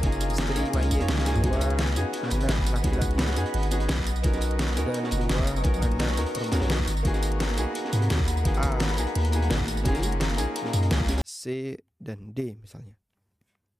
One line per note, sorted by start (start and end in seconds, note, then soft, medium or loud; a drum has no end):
0.00 0.57 F#1 loud
0.00 0.55 A#3 loud
0.00 0.02 C#4 medium
0.00 0.53 C#4 medium
0.00 0.03 D#4 medium
0.00 0.54 D#4 medium
0.00 0.04 F4 medium
0.00 0.05 G#4 loud
0.00 1.41 D#5 medium
0.00 1.41 F5 medium
0.00 1.41 G#5 medium
0.00 1.40 A#5 medium
0.00 kick loud
0.00 closed hi-hat medium
0.04 0.54 F4 medium
0.04 0.55 G#4 loud
0.12 closed hi-hat soft
0.12 tambourine soft
0.20 closed hi-hat medium
0.20 tambourine medium
0.30 closed hi-hat soft
0.30 tambourine soft
0.38 snare loud
0.38 closed hi-hat loud
0.47 snare medium
0.47 closed hi-hat soft
0.55 0.64 A#1 medium
0.55 0.88 A#3 medium
0.55 0.89 C#4 medium
0.55 0.89 D#4 medium
0.55 0.89 F4 medium
0.55 0.89 G#4 medium
0.55 closed hi-hat medium
0.55 tambourine medium
0.65 closed hi-hat soft
0.73 1.01 C#2 loud
0.73 closed hi-hat loud
0.73 open hi-hat medium
0.83 closed hi-hat soft
0.91 kick medium
0.91 closed hi-hat medium
0.91 tambourine medium
0.99 1.08 F#2 medium
0.99 1.23 A#3 medium
0.99 1.24 C#4 medium
0.99 1.24 D#4 medium
0.99 1.24 F4 medium
0.99 1.25 C#5 loud
0.99 closed hi-hat soft
1.08 1.34 C#2 loud
1.08 snare loud
1.08 closed hi-hat medium
1.08 high tom medium
1.18 snare medium
1.18 snare loud
1.18 closed hi-hat medium
1.25 1.41 A#3 medium
1.25 1.41 C#4 medium
1.25 1.42 D#4 medium
1.25 1.42 F4 medium
1.25 1.42 G#4 loud
1.25 snare loud
1.25 closed hi-hat medium
1.25 tambourine medium
1.35 1.43 A#1 loud
1.35 mid tom medium
1.35 tambourine soft
1.41 1.98 C#2 loud
1.41 1.93 B3 loud
1.41 1.94 C#4 medium
1.41 1.94 D#4 medium
1.41 1.95 F#4 medium
1.41 6.84 D#5 medium
1.41 4.04 F#5 medium
1.41 4.04 B5 medium
1.41 kick loud
1.41 closed hi-hat medium
1.41 closed hi-hat loud
1.46 1.95 G#4 loud
1.52 snare soft
1.52 closed hi-hat soft
1.52 tambourine soft
1.61 closed hi-hat medium
1.61 tambourine medium
1.70 closed hi-hat soft
1.79 snare loud
1.79 closed hi-hat loud
1.79 closed hi-hat medium
1.88 closed hi-hat soft
1.95 2.05 F#2 medium
1.95 2.05 B3 medium
1.95 2.05 C#4 medium
1.95 2.06 D#4 medium
1.95 2.06 F#4 medium
1.95 2.06 G#4 loud
1.95 closed hi-hat medium
1.95 tambourine medium
2.13 closed hi-hat medium
2.13 closed hi-hat loud
2.23 snare soft
2.30 2.47 G#1 loud
2.30 closed hi-hat medium
2.30 tambourine medium
2.40 closed hi-hat soft
2.49 2.83 G#1 loud
2.49 snare loud
2.49 closed hi-hat medium
2.49 closed hi-hat loud
2.58 kick loud
2.66 closed hi-hat medium
2.66 tambourine medium
2.76 tambourine soft
2.82 3.38 C#2 loud
2.82 3.33 B3 medium
2.82 3.34 C#4 medium
2.82 3.34 D#4 medium
2.82 3.35 F#4 medium
2.82 kick loud
2.82 closed hi-hat medium
2.82 closed hi-hat loud
2.86 3.36 G#4 loud
2.93 closed hi-hat soft
2.93 tambourine soft
3.01 kick loud
3.01 closed hi-hat medium
3.01 tambourine medium
3.11 closed hi-hat soft
3.18 snare loud
3.18 closed hi-hat loud
3.18 closed hi-hat medium
3.28 snare medium
3.28 closed hi-hat soft
3.35 3.45 F#2 medium
3.35 3.69 B3 medium
3.35 3.69 C#4 medium
3.35 3.70 D#4 medium
3.35 3.70 F#4 medium
3.35 3.70 G#4 medium
3.35 closed hi-hat medium
3.35 tambourine medium
3.46 closed hi-hat soft
3.54 3.88 G#1 loud
3.54 closed hi-hat loud
3.54 open hi-hat medium
3.63 closed hi-hat soft
3.71 4.05 B3 medium
3.71 4.05 C#4 medium
3.71 4.06 D#4 medium
3.71 4.06 F#4 medium
3.71 4.06 G#4 loud
3.71 closed hi-hat medium
3.71 tambourine medium
3.80 closed hi-hat soft
3.89 4.23 B1 medium
3.89 snare loud
3.89 closed hi-hat medium
3.89 closed hi-hat loud
3.98 kick medium
4.06 11.22 A#5 medium
4.06 6.85 C#6 medium
4.06 closed hi-hat medium
4.06 tambourine medium
4.16 tambourine soft
4.22 4.78 B1 loud
4.22 4.74 B3 loud
4.22 4.74 C#4 medium
4.22 4.75 D#4 medium
4.22 4.75 F#4 medium
4.22 kick loud
4.22 closed hi-hat medium
4.22 closed hi-hat loud
4.27 4.76 A#4 loud
4.33 snare soft
4.33 closed hi-hat soft
4.33 tambourine soft
4.41 closed hi-hat medium
4.41 tambourine medium
4.51 closed hi-hat soft
4.59 snare loud
4.59 closed hi-hat loud
4.59 closed hi-hat medium
4.68 closed hi-hat soft
4.76 4.85 D#2 medium
4.76 4.86 B3 medium
4.76 4.86 C#4 medium
4.76 4.86 D#4 medium
4.76 4.87 F#4 medium
4.76 4.87 A#4 loud
4.76 closed hi-hat medium
4.76 tambourine medium
4.94 closed hi-hat medium
4.94 closed hi-hat loud
5.04 snare soft
5.11 5.28 F#1 loud
5.11 closed hi-hat medium
5.11 tambourine medium
5.21 closed hi-hat soft
5.29 5.63 F#1 loud
5.29 snare loud
5.29 closed hi-hat medium
5.39 kick loud
5.47 closed hi-hat medium
5.47 tambourine medium
5.56 tambourine soft
5.62 6.19 B1 loud
5.62 6.14 B3 medium
5.62 6.15 C#4 medium
5.62 6.15 D#4 medium
5.62 6.16 F#4 medium
5.62 kick loud
5.62 closed hi-hat medium
5.67 6.16 A#4 loud
5.74 closed hi-hat soft
5.74 tambourine soft
5.82 kick loud
5.82 closed hi-hat medium
5.82 tambourine medium
5.92 closed hi-hat soft
5.99 snare loud
5.99 closed hi-hat loud
5.99 closed hi-hat medium
6.08 snare medium
6.08 closed hi-hat soft
6.16 6.26 D#2 medium
6.16 6.50 B3 medium
6.16 6.50 C#4 medium
6.16 6.50 D#4 medium
6.16 6.51 F#4 medium
6.16 6.51 A#4 medium
6.16 closed hi-hat medium
6.16 tambourine medium
6.26 closed hi-hat soft
6.35 closed hi-hat medium
6.35 open hi-hat medium
6.44 closed hi-hat soft
6.51 6.61 D#2 medium
6.51 6.86 B3 medium
6.51 6.86 C#4 medium
6.51 6.86 D#4 medium
6.51 6.87 F#4 medium
6.51 6.87 A#4 loud
6.51 snare loud
6.51 closed hi-hat medium
6.51 tambourine medium
6.61 6.86 B1 medium
6.61 snare loud
6.61 closed hi-hat medium
6.70 snare loud
6.70 closed hi-hat medium
6.79 kick medium
6.88 7.03 G#1 loud
6.88 9.83 F#5 medium
6.88 9.83 B5 medium
6.88 closed hi-hat medium
6.88 tambourine medium
6.97 tambourine soft
7.03 7.59 G#1 loud
7.03 7.55 A#3 loud
7.03 7.55 B3 medium
7.03 7.56 D#4 medium
7.03 7.56 F#4 medium
7.03 kick loud
7.03 closed hi-hat medium
7.07 7.57 G#4 loud
7.13 snare soft
7.13 closed hi-hat soft
7.13 tambourine soft
7.23 closed hi-hat medium
7.23 tambourine medium
7.32 closed hi-hat soft
7.40 snare loud
7.40 closed hi-hat medium
7.49 closed hi-hat soft
7.56 7.66 B1 medium
7.56 7.67 A#3 medium
7.56 7.67 B3 medium
7.56 7.67 D#4 medium
7.56 7.67 F#4 medium
7.56 7.68 G#4 loud
7.56 closed hi-hat medium
7.56 tambourine medium
7.75 closed hi-hat medium
7.85 snare soft
7.93 8.09 G#2 loud
7.93 closed hi-hat medium
7.93 tambourine medium
8.02 closed hi-hat soft
8.10 8.44 D#2 loud
8.10 snare loud
8.10 closed hi-hat loud
8.10 closed hi-hat medium
8.19 kick loud
8.28 closed hi-hat medium
8.28 tambourine medium
8.37 tambourine soft
8.43 9.00 G#1 loud
8.43 8.95 A#3 medium
8.43 8.95 B3 medium
8.43 8.96 D#4 medium
8.43 8.96 F#4 medium
8.43 kick loud
8.43 closed hi-hat medium
8.47 8.97 G#4 medium
8.54 closed hi-hat soft
8.54 tambourine soft
8.63 kick loud
8.63 closed hi-hat medium
8.63 tambourine medium
8.72 closed hi-hat soft
8.80 snare loud
8.80 closed hi-hat medium
8.89 snare medium
8.89 closed hi-hat soft
8.97 9.06 B1 medium
8.97 9.29 A#3 medium
8.97 9.30 B3 medium
8.97 9.31 D#4 medium
8.97 9.31 F#4 medium
8.97 9.32 G#4 medium
8.97 closed hi-hat medium
8.97 tambourine medium
9.07 closed hi-hat soft
9.15 9.49 D#2 loud
9.15 closed hi-hat medium
9.15 open hi-hat medium
9.25 closed hi-hat soft
9.31 9.82 A#3 medium
9.31 9.83 B3 medium
9.31 9.84 D#4 medium
9.31 9.84 F#4 medium
9.31 closed hi-hat medium
9.31 tambourine medium
9.35 9.85 G#4 loud
9.42 closed hi-hat medium
9.50 9.84 G#1 medium
9.50 snare loud
9.50 closed hi-hat loud
9.50 closed hi-hat medium
9.60 kick medium
9.68 closed hi-hat medium
9.68 tambourine medium
9.77 tambourine soft
9.83 10.40 F#1 loud
9.83 10.35 A#3 loud
9.83 10.36 C#4 medium
9.83 10.36 D#4 medium
9.83 10.37 F4 medium
9.83 11.22 D#5 medium
9.83 11.22 F5 medium
9.83 11.22 G#5 medium
9.83 kick loud
9.83 closed hi-hat medium
9.88 10.37 G#4 loud
9.94 snare soft
9.94 closed hi-hat soft
9.94 tambourine soft
10.02 closed hi-hat medium
10.02 tambourine medium
10.12 closed hi-hat soft
10.20 snare loud
10.20 closed hi-hat medium
10.30 closed hi-hat soft
10.37 10.47 A#1 medium
10.37 10.47 A#3 medium
10.37 10.47 C#4 medium
10.37 10.48 D#4 medium
10.37 10.48 F4 medium
10.37 10.48 G#4 loud
10.37 closed hi-hat medium
10.37 tambourine medium
10.56 closed hi-hat loud
10.56 closed hi-hat medium
10.65 snare soft
10.73 10.89 F#2 loud
10.73 closed hi-hat medium
10.73 tambourine medium
10.83 closed hi-hat soft
10.91 11.22 C#2 loud
10.91 snare loud
10.91 closed hi-hat medium
11.00 kick loud
11.08 snare loud
11.08 closed hi-hat medium
11.08 tambourine medium
11.18 snare loud
11.18 closed hi-hat medium
11.18 tambourine soft